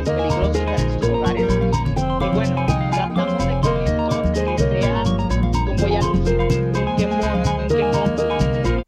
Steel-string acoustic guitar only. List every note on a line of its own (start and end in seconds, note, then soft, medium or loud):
0.07 0.51 A#4 medium
0.07 0.54 D#5 medium
0.54 0.99 G#4 medium
0.54 0.99 C5 medium
1.02 1.36 F4 medium
1.02 1.36 A#4 medium
1.38 1.72 G4 medium
1.38 1.71 A#4 medium
1.96 2.19 C5 medium
1.96 2.19 G5 loud
2.21 2.66 C#5 medium
2.21 2.68 F5 loud
2.68 2.91 D#5 medium
2.68 2.92 G5 loud
2.92 3.09 F5 medium
2.92 3.09 G#5 loud
3.10 3.16 G5 medium
3.17 3.61 C#5 medium
3.17 3.61 F5 loud
3.64 4.32 A#4 medium
3.64 4.36 D#5 medium
4.36 4.58 G#4 medium
4.36 4.60 C5 medium
4.60 5.27 A#4 medium
4.60 5.27 C#5 medium
5.79 6.23 F4 medium
5.79 6.26 G#4 medium
6.25 6.70 F4 medium
6.25 6.73 A#4 medium
6.73 7.65 G#4 medium
6.73 7.70 C5 medium
7.70 8.14 A#4 medium
7.70 8.17 D#5 loud
8.18 8.63 A#4 medium
8.18 8.62 D#5 medium
8.64 8.83 F4 medium
8.64 8.83 C5 medium